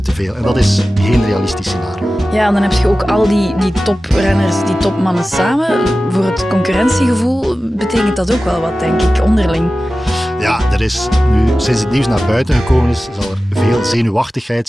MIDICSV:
0, 0, Header, 1, 7, 480
1, 0, Start_track
1, 0, Key_signature, 5, "minor"
1, 0, Tempo, 524934
1, 1039, Time_signature, 4, 2, 24, 8
1, 12748, End_track
2, 0, Start_track
2, 0, Title_t, "Trumpet"
2, 0, Program_c, 0, 56
2, 919, Note_on_c, 0, 64, 77
2, 1069, Note_on_c, 0, 68, 88
2, 1083, Note_off_c, 0, 64, 0
2, 1376, Note_off_c, 0, 68, 0
2, 1386, Note_on_c, 0, 66, 61
2, 1452, Note_off_c, 0, 66, 0
2, 1536, Note_on_c, 0, 66, 76
2, 1853, Note_on_c, 0, 64, 75
2, 1866, Note_off_c, 0, 66, 0
2, 2005, Note_off_c, 0, 64, 0
2, 2017, Note_on_c, 0, 66, 77
2, 2309, Note_off_c, 0, 66, 0
2, 2339, Note_on_c, 0, 66, 81
2, 2805, Note_on_c, 0, 64, 83
2, 2819, Note_off_c, 0, 66, 0
2, 3284, Note_off_c, 0, 64, 0
2, 3288, Note_on_c, 0, 68, 72
2, 3357, Note_off_c, 0, 68, 0
2, 3456, Note_on_c, 0, 66, 75
2, 3597, Note_off_c, 0, 66, 0
2, 3783, Note_on_c, 0, 64, 89
2, 4696, Note_off_c, 0, 64, 0
2, 4739, Note_on_c, 0, 67, 71
2, 4807, Note_off_c, 0, 67, 0
2, 4901, Note_on_c, 0, 70, 92
2, 5042, Note_off_c, 0, 70, 0
2, 5209, Note_on_c, 0, 68, 97
2, 5578, Note_off_c, 0, 68, 0
2, 5597, Note_on_c, 0, 68, 64
2, 5684, Note_on_c, 0, 70, 95
2, 5697, Note_off_c, 0, 68, 0
2, 5836, Note_off_c, 0, 70, 0
2, 5841, Note_on_c, 0, 73, 90
2, 6141, Note_off_c, 0, 73, 0
2, 6167, Note_on_c, 0, 71, 93
2, 6611, Note_off_c, 0, 71, 0
2, 7133, Note_on_c, 0, 69, 84
2, 7275, Note_off_c, 0, 69, 0
2, 7299, Note_on_c, 0, 68, 90
2, 7440, Note_off_c, 0, 68, 0
2, 7616, Note_on_c, 0, 66, 92
2, 8532, Note_off_c, 0, 66, 0
2, 8572, Note_on_c, 0, 64, 82
2, 8744, Note_on_c, 0, 68, 94
2, 8757, Note_off_c, 0, 64, 0
2, 9054, Note_off_c, 0, 68, 0
2, 9062, Note_on_c, 0, 66, 69
2, 9199, Note_off_c, 0, 66, 0
2, 9237, Note_on_c, 0, 66, 84
2, 9519, Note_off_c, 0, 66, 0
2, 9553, Note_on_c, 0, 64, 76
2, 9617, Note_off_c, 0, 64, 0
2, 9714, Note_on_c, 0, 66, 79
2, 9851, Note_off_c, 0, 66, 0
2, 10045, Note_on_c, 0, 66, 89
2, 10506, Note_on_c, 0, 64, 74
2, 10519, Note_off_c, 0, 66, 0
2, 10662, Note_on_c, 0, 68, 89
2, 10676, Note_off_c, 0, 64, 0
2, 10972, Note_off_c, 0, 68, 0
2, 10997, Note_on_c, 0, 67, 78
2, 11127, Note_off_c, 0, 67, 0
2, 11161, Note_on_c, 0, 65, 78
2, 11297, Note_off_c, 0, 65, 0
2, 11476, Note_on_c, 0, 67, 73
2, 12055, Note_off_c, 0, 67, 0
2, 12426, Note_on_c, 0, 68, 91
2, 12589, Note_on_c, 0, 71, 102
2, 12603, Note_off_c, 0, 68, 0
2, 12748, Note_off_c, 0, 71, 0
2, 12748, End_track
3, 0, Start_track
3, 0, Title_t, "Grand piano"
3, 0, Program_c, 1, 0
3, 390, Note_on_c, 1, 58, 66
3, 393, Note_on_c, 1, 61, 62
3, 395, Note_on_c, 1, 63, 60
3, 398, Note_on_c, 1, 67, 61
3, 402, Note_on_c, 1, 73, 83
3, 1002, Note_off_c, 1, 58, 0
3, 1003, Note_off_c, 1, 61, 0
3, 1004, Note_off_c, 1, 63, 0
3, 1006, Note_off_c, 1, 67, 0
3, 1008, Note_off_c, 1, 73, 0
3, 1021, Note_on_c, 1, 59, 59
3, 1024, Note_on_c, 1, 63, 56
3, 1026, Note_on_c, 1, 66, 49
3, 1034, Note_on_c, 1, 70, 66
3, 1320, Note_off_c, 1, 59, 0
3, 1322, Note_off_c, 1, 63, 0
3, 1322, Note_off_c, 1, 66, 0
3, 1326, Note_off_c, 1, 70, 0
3, 1835, Note_on_c, 1, 59, 65
3, 1844, Note_on_c, 1, 66, 60
3, 1845, Note_on_c, 1, 63, 61
3, 1854, Note_on_c, 1, 70, 71
3, 1980, Note_off_c, 1, 59, 0
3, 1985, Note_off_c, 1, 63, 0
3, 1985, Note_off_c, 1, 66, 0
3, 1990, Note_off_c, 1, 70, 0
3, 2805, Note_on_c, 1, 59, 57
3, 2810, Note_on_c, 1, 63, 42
3, 2811, Note_on_c, 1, 64, 50
3, 2820, Note_on_c, 1, 68, 63
3, 2945, Note_off_c, 1, 59, 0
3, 2948, Note_off_c, 1, 63, 0
3, 2948, Note_off_c, 1, 64, 0
3, 2953, Note_off_c, 1, 68, 0
3, 3765, Note_on_c, 1, 58, 56
3, 3774, Note_on_c, 1, 62, 53
3, 3779, Note_on_c, 1, 64, 54
3, 3783, Note_on_c, 1, 67, 69
3, 4370, Note_off_c, 1, 58, 0
3, 4375, Note_off_c, 1, 62, 0
3, 4377, Note_off_c, 1, 64, 0
3, 4379, Note_off_c, 1, 67, 0
3, 5196, Note_on_c, 1, 61, 53
3, 5199, Note_on_c, 1, 58, 59
3, 5200, Note_on_c, 1, 63, 59
3, 5210, Note_on_c, 1, 66, 65
3, 5341, Note_off_c, 1, 61, 0
3, 5343, Note_off_c, 1, 58, 0
3, 5344, Note_off_c, 1, 63, 0
3, 5348, Note_off_c, 1, 66, 0
3, 8080, Note_on_c, 1, 57, 62
3, 8083, Note_on_c, 1, 60, 50
3, 8088, Note_on_c, 1, 63, 53
3, 8093, Note_on_c, 1, 66, 67
3, 8223, Note_off_c, 1, 57, 0
3, 8224, Note_off_c, 1, 60, 0
3, 8227, Note_off_c, 1, 63, 0
3, 8230, Note_off_c, 1, 66, 0
3, 10486, Note_on_c, 1, 60, 64
3, 10491, Note_on_c, 1, 61, 59
3, 10494, Note_on_c, 1, 65, 58
3, 10500, Note_on_c, 1, 68, 73
3, 11089, Note_off_c, 1, 60, 0
3, 11092, Note_off_c, 1, 61, 0
3, 11094, Note_off_c, 1, 65, 0
3, 11096, Note_off_c, 1, 68, 0
3, 12394, Note_on_c, 1, 63, 60
3, 12395, Note_on_c, 1, 59, 61
3, 12401, Note_on_c, 1, 66, 55
3, 12405, Note_on_c, 1, 70, 74
3, 12748, Note_off_c, 1, 59, 0
3, 12748, Note_off_c, 1, 63, 0
3, 12748, Note_off_c, 1, 66, 0
3, 12748, Note_off_c, 1, 70, 0
3, 12748, End_track
4, 0, Start_track
4, 0, Title_t, "Baritone saxophone"
4, 0, Program_c, 2, 67
4, 891, Note_on_c, 2, 44, 67
4, 1043, Note_on_c, 2, 47, 69
4, 1057, Note_off_c, 2, 44, 0
4, 1359, Note_off_c, 2, 47, 0
4, 1365, Note_on_c, 2, 46, 56
4, 1435, Note_off_c, 2, 46, 0
4, 1533, Note_on_c, 2, 46, 66
4, 1848, Note_on_c, 2, 44, 59
4, 1861, Note_off_c, 2, 46, 0
4, 1988, Note_off_c, 2, 44, 0
4, 1994, Note_on_c, 2, 46, 66
4, 2296, Note_off_c, 2, 46, 0
4, 2315, Note_on_c, 2, 46, 79
4, 2788, Note_on_c, 2, 44, 66
4, 2801, Note_off_c, 2, 46, 0
4, 3266, Note_off_c, 2, 44, 0
4, 3271, Note_on_c, 2, 47, 61
4, 3345, Note_off_c, 2, 47, 0
4, 3420, Note_on_c, 2, 47, 66
4, 3567, Note_off_c, 2, 47, 0
4, 3749, Note_on_c, 2, 43, 76
4, 4679, Note_off_c, 2, 43, 0
4, 4696, Note_on_c, 2, 46, 58
4, 4773, Note_off_c, 2, 46, 0
4, 4864, Note_on_c, 2, 49, 79
4, 5011, Note_off_c, 2, 49, 0
4, 5194, Note_on_c, 2, 47, 75
4, 5570, Note_off_c, 2, 47, 0
4, 5590, Note_on_c, 2, 47, 56
4, 5667, Note_on_c, 2, 49, 69
4, 5681, Note_off_c, 2, 47, 0
4, 5818, Note_off_c, 2, 49, 0
4, 5823, Note_on_c, 2, 54, 77
4, 6131, Note_off_c, 2, 54, 0
4, 6139, Note_on_c, 2, 51, 90
4, 6597, Note_off_c, 2, 51, 0
4, 7113, Note_on_c, 2, 49, 72
4, 7264, Note_off_c, 2, 49, 0
4, 7278, Note_on_c, 2, 48, 73
4, 7423, Note_off_c, 2, 48, 0
4, 7594, Note_on_c, 2, 45, 87
4, 8521, Note_off_c, 2, 45, 0
4, 8568, Note_on_c, 2, 44, 67
4, 8720, Note_on_c, 2, 47, 83
4, 8733, Note_off_c, 2, 44, 0
4, 9039, Note_off_c, 2, 47, 0
4, 9044, Note_on_c, 2, 46, 67
4, 9185, Note_off_c, 2, 46, 0
4, 9190, Note_on_c, 2, 47, 75
4, 9494, Note_off_c, 2, 47, 0
4, 9529, Note_on_c, 2, 44, 64
4, 9598, Note_off_c, 2, 44, 0
4, 9680, Note_on_c, 2, 47, 62
4, 9825, Note_off_c, 2, 47, 0
4, 10003, Note_on_c, 2, 47, 78
4, 10485, Note_on_c, 2, 44, 63
4, 10498, Note_off_c, 2, 47, 0
4, 10640, Note_on_c, 2, 48, 79
4, 10654, Note_off_c, 2, 44, 0
4, 10958, Note_off_c, 2, 48, 0
4, 10964, Note_on_c, 2, 46, 67
4, 11109, Note_off_c, 2, 46, 0
4, 11128, Note_on_c, 2, 44, 63
4, 11271, Note_off_c, 2, 44, 0
4, 11453, Note_on_c, 2, 46, 67
4, 12043, Note_off_c, 2, 46, 0
4, 12403, Note_on_c, 2, 47, 77
4, 12570, Note_on_c, 2, 51, 88
4, 12584, Note_off_c, 2, 47, 0
4, 12748, Note_off_c, 2, 51, 0
4, 12748, End_track
5, 0, Start_track
5, 0, Title_t, "Upright bass"
5, 0, Program_c, 3, 32
5, 76, Note_on_c, 3, 39, 98
5, 543, Note_off_c, 3, 39, 0
5, 552, Note_on_c, 3, 43, 108
5, 1021, Note_off_c, 3, 43, 0
5, 1040, Note_on_c, 3, 44, 74
5, 1192, Note_on_c, 3, 42, 48
5, 1205, Note_off_c, 3, 44, 0
5, 1347, Note_off_c, 3, 42, 0
5, 1353, Note_on_c, 3, 39, 62
5, 1505, Note_off_c, 3, 39, 0
5, 1520, Note_on_c, 3, 42, 78
5, 1985, Note_off_c, 3, 42, 0
5, 1999, Note_on_c, 3, 39, 85
5, 2465, Note_off_c, 3, 39, 0
5, 2479, Note_on_c, 3, 35, 87
5, 2945, Note_off_c, 3, 35, 0
5, 2956, Note_on_c, 3, 37, 73
5, 3424, Note_off_c, 3, 37, 0
5, 3436, Note_on_c, 3, 40, 83
5, 3904, Note_off_c, 3, 40, 0
5, 3915, Note_on_c, 3, 43, 87
5, 4383, Note_off_c, 3, 43, 0
5, 4393, Note_on_c, 3, 45, 80
5, 4863, Note_off_c, 3, 45, 0
5, 4875, Note_on_c, 3, 47, 74
5, 5344, Note_off_c, 3, 47, 0
5, 5353, Note_on_c, 3, 46, 83
5, 5823, Note_off_c, 3, 46, 0
5, 5830, Note_on_c, 3, 44, 85
5, 5993, Note_on_c, 3, 42, 58
5, 6007, Note_off_c, 3, 44, 0
5, 6149, Note_off_c, 3, 42, 0
5, 6154, Note_on_c, 3, 39, 62
5, 6306, Note_off_c, 3, 39, 0
5, 6315, Note_on_c, 3, 42, 89
5, 6783, Note_off_c, 3, 42, 0
5, 6795, Note_on_c, 3, 39, 75
5, 7263, Note_off_c, 3, 39, 0
5, 7269, Note_on_c, 3, 36, 81
5, 7740, Note_off_c, 3, 36, 0
5, 7762, Note_on_c, 3, 39, 79
5, 8227, Note_off_c, 3, 39, 0
5, 8238, Note_on_c, 3, 36, 90
5, 8704, Note_off_c, 3, 36, 0
5, 8720, Note_on_c, 3, 37, 69
5, 9185, Note_off_c, 3, 37, 0
5, 9203, Note_on_c, 3, 40, 80
5, 9667, Note_off_c, 3, 40, 0
5, 9684, Note_on_c, 3, 35, 85
5, 10147, Note_off_c, 3, 35, 0
5, 10167, Note_on_c, 3, 37, 92
5, 10629, Note_off_c, 3, 37, 0
5, 10644, Note_on_c, 3, 34, 77
5, 11107, Note_off_c, 3, 34, 0
5, 11121, Note_on_c, 3, 41, 84
5, 11585, Note_off_c, 3, 41, 0
5, 11603, Note_on_c, 3, 39, 84
5, 11900, Note_off_c, 3, 39, 0
5, 12077, Note_on_c, 3, 43, 90
5, 12543, Note_off_c, 3, 43, 0
5, 12556, Note_on_c, 3, 44, 74
5, 12748, Note_off_c, 3, 44, 0
5, 12748, End_track
6, 0, Start_track
6, 0, Title_t, "Muted upright bass strokes"
6, 11916, Note_on_c, 9, 29, 37
6, 12007, Note_off_c, 9, 29, 0
6, 12748, End_track
7, 0, Start_track
7, 0, Title_t, "Drums"
7, 75, Note_on_c, 9, 36, 30
7, 79, Note_on_c, 9, 25, 48
7, 79, Note_on_c, 9, 38, 48
7, 167, Note_off_c, 9, 36, 0
7, 170, Note_off_c, 9, 38, 0
7, 560, Note_on_c, 9, 38, 46
7, 561, Note_on_c, 9, 44, 49
7, 652, Note_off_c, 9, 38, 0
7, 653, Note_off_c, 9, 44, 0
7, 716, Note_on_c, 9, 38, 59
7, 808, Note_off_c, 9, 38, 0
7, 881, Note_on_c, 9, 43, 81
7, 972, Note_off_c, 9, 43, 0
7, 1034, Note_off_c, 9, 25, 0
7, 1034, Note_on_c, 9, 25, 38
7, 1034, Note_on_c, 9, 38, 39
7, 1034, Note_on_c, 9, 49, 57
7, 1036, Note_on_c, 9, 36, 65
7, 1125, Note_off_c, 9, 38, 0
7, 1125, Note_off_c, 9, 49, 0
7, 1127, Note_off_c, 9, 36, 0
7, 1517, Note_on_c, 9, 36, 23
7, 1520, Note_on_c, 9, 38, 51
7, 1521, Note_on_c, 9, 44, 48
7, 1609, Note_off_c, 9, 36, 0
7, 1612, Note_off_c, 9, 38, 0
7, 1613, Note_off_c, 9, 44, 0
7, 1998, Note_on_c, 9, 36, 23
7, 2003, Note_off_c, 9, 25, 0
7, 2003, Note_on_c, 9, 25, 53
7, 2003, Note_on_c, 9, 38, 40
7, 2090, Note_off_c, 9, 36, 0
7, 2094, Note_off_c, 9, 38, 0
7, 2478, Note_on_c, 9, 36, 21
7, 2483, Note_on_c, 9, 38, 49
7, 2484, Note_on_c, 9, 44, 54
7, 2570, Note_off_c, 9, 36, 0
7, 2575, Note_off_c, 9, 38, 0
7, 2576, Note_off_c, 9, 44, 0
7, 2958, Note_on_c, 9, 36, 18
7, 2962, Note_off_c, 9, 25, 0
7, 2962, Note_on_c, 9, 25, 40
7, 2962, Note_on_c, 9, 38, 39
7, 3050, Note_off_c, 9, 36, 0
7, 3053, Note_off_c, 9, 38, 0
7, 3436, Note_on_c, 9, 36, 23
7, 3438, Note_on_c, 9, 38, 55
7, 3439, Note_on_c, 9, 44, 51
7, 3528, Note_off_c, 9, 36, 0
7, 3529, Note_off_c, 9, 38, 0
7, 3530, Note_off_c, 9, 44, 0
7, 3756, Note_on_c, 9, 51, 67
7, 3757, Note_on_c, 9, 36, 71
7, 3848, Note_off_c, 9, 36, 0
7, 3848, Note_off_c, 9, 51, 0
7, 3913, Note_off_c, 9, 25, 0
7, 3913, Note_on_c, 9, 25, 42
7, 4393, Note_on_c, 9, 38, 48
7, 4394, Note_on_c, 9, 36, 22
7, 4394, Note_on_c, 9, 44, 47
7, 4484, Note_off_c, 9, 38, 0
7, 4485, Note_off_c, 9, 36, 0
7, 4485, Note_off_c, 9, 44, 0
7, 4719, Note_on_c, 9, 38, 32
7, 4811, Note_off_c, 9, 38, 0
7, 4873, Note_on_c, 9, 36, 23
7, 4875, Note_off_c, 9, 25, 0
7, 4875, Note_on_c, 9, 25, 45
7, 4875, Note_on_c, 9, 38, 36
7, 4964, Note_off_c, 9, 36, 0
7, 4966, Note_off_c, 9, 38, 0
7, 5353, Note_on_c, 9, 36, 22
7, 5355, Note_on_c, 9, 38, 53
7, 5356, Note_on_c, 9, 44, 48
7, 5444, Note_off_c, 9, 36, 0
7, 5446, Note_off_c, 9, 38, 0
7, 5447, Note_off_c, 9, 44, 0
7, 5831, Note_on_c, 9, 36, 20
7, 5832, Note_off_c, 9, 25, 0
7, 5832, Note_on_c, 9, 25, 47
7, 5832, Note_on_c, 9, 38, 42
7, 5922, Note_off_c, 9, 36, 0
7, 5923, Note_off_c, 9, 38, 0
7, 6312, Note_on_c, 9, 36, 21
7, 6312, Note_on_c, 9, 38, 50
7, 6312, Note_on_c, 9, 44, 40
7, 6403, Note_off_c, 9, 36, 0
7, 6403, Note_off_c, 9, 38, 0
7, 6404, Note_off_c, 9, 44, 0
7, 6791, Note_on_c, 9, 36, 19
7, 6793, Note_off_c, 9, 25, 0
7, 6793, Note_on_c, 9, 25, 38
7, 6793, Note_on_c, 9, 38, 39
7, 6883, Note_off_c, 9, 36, 0
7, 6884, Note_off_c, 9, 38, 0
7, 7270, Note_on_c, 9, 38, 57
7, 7271, Note_on_c, 9, 44, 54
7, 7272, Note_on_c, 9, 36, 19
7, 7361, Note_off_c, 9, 38, 0
7, 7362, Note_off_c, 9, 44, 0
7, 7363, Note_off_c, 9, 36, 0
7, 7592, Note_on_c, 9, 38, 76
7, 7593, Note_on_c, 9, 51, 58
7, 7684, Note_off_c, 9, 38, 0
7, 7685, Note_off_c, 9, 51, 0
7, 7754, Note_off_c, 9, 25, 0
7, 7754, Note_on_c, 9, 25, 43
7, 8233, Note_on_c, 9, 38, 54
7, 8234, Note_on_c, 9, 44, 53
7, 8237, Note_on_c, 9, 36, 20
7, 8325, Note_off_c, 9, 38, 0
7, 8325, Note_off_c, 9, 44, 0
7, 8328, Note_off_c, 9, 36, 0
7, 8719, Note_on_c, 9, 36, 21
7, 8722, Note_off_c, 9, 25, 0
7, 8722, Note_on_c, 9, 25, 41
7, 8722, Note_on_c, 9, 38, 40
7, 8811, Note_off_c, 9, 36, 0
7, 8814, Note_off_c, 9, 38, 0
7, 9203, Note_on_c, 9, 36, 26
7, 9207, Note_on_c, 9, 38, 50
7, 9208, Note_on_c, 9, 44, 50
7, 9295, Note_off_c, 9, 36, 0
7, 9299, Note_off_c, 9, 38, 0
7, 9300, Note_off_c, 9, 44, 0
7, 9683, Note_off_c, 9, 25, 0
7, 9683, Note_on_c, 9, 25, 51
7, 9683, Note_on_c, 9, 36, 19
7, 9683, Note_on_c, 9, 38, 41
7, 9775, Note_off_c, 9, 36, 0
7, 9775, Note_off_c, 9, 38, 0
7, 10163, Note_on_c, 9, 36, 19
7, 10166, Note_on_c, 9, 38, 51
7, 10167, Note_on_c, 9, 44, 51
7, 10255, Note_off_c, 9, 36, 0
7, 10258, Note_off_c, 9, 38, 0
7, 10259, Note_off_c, 9, 44, 0
7, 10486, Note_on_c, 9, 38, 31
7, 10577, Note_off_c, 9, 38, 0
7, 10643, Note_on_c, 9, 36, 21
7, 10645, Note_off_c, 9, 25, 0
7, 10645, Note_on_c, 9, 25, 45
7, 10645, Note_on_c, 9, 38, 40
7, 10734, Note_off_c, 9, 36, 0
7, 10736, Note_off_c, 9, 38, 0
7, 11122, Note_on_c, 9, 36, 23
7, 11126, Note_on_c, 9, 38, 56
7, 11127, Note_on_c, 9, 44, 53
7, 11213, Note_off_c, 9, 36, 0
7, 11217, Note_off_c, 9, 38, 0
7, 11218, Note_off_c, 9, 44, 0
7, 11442, Note_on_c, 9, 36, 68
7, 11442, Note_on_c, 9, 51, 69
7, 11533, Note_off_c, 9, 36, 0
7, 11534, Note_off_c, 9, 51, 0
7, 11598, Note_off_c, 9, 25, 0
7, 11598, Note_on_c, 9, 25, 51
7, 12077, Note_on_c, 9, 36, 19
7, 12078, Note_on_c, 9, 38, 52
7, 12079, Note_on_c, 9, 44, 55
7, 12168, Note_off_c, 9, 36, 0
7, 12169, Note_off_c, 9, 38, 0
7, 12170, Note_off_c, 9, 44, 0
7, 12398, Note_on_c, 9, 38, 33
7, 12489, Note_off_c, 9, 38, 0
7, 12553, Note_off_c, 9, 25, 0
7, 12553, Note_on_c, 9, 25, 45
7, 12553, Note_on_c, 9, 38, 37
7, 12554, Note_on_c, 9, 36, 21
7, 12644, Note_off_c, 9, 38, 0
7, 12645, Note_off_c, 9, 36, 0
7, 12748, Note_off_c, 9, 25, 0
7, 12748, End_track
0, 0, End_of_file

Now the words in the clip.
te veel. En dat is geen realistisch scenario. Ja, en dan heb je ook al die, die toprenners, die topmannen samen. Voor het concurrentiegevoel betekent dat ook wel wat, denk ik, onderling. Ja, er is nu, sinds het nieuws naar buiten gekomen is, zal er veel zenuwachtigheid